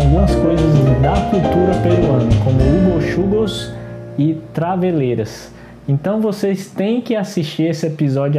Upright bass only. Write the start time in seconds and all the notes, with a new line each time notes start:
0.00 C#2
0.27 C2
0.56 A#1
0.85 C#2
1.14 D#2
1.43 F2
1.72 A2
2.01 B2
2.30 G#2
2.59 A#1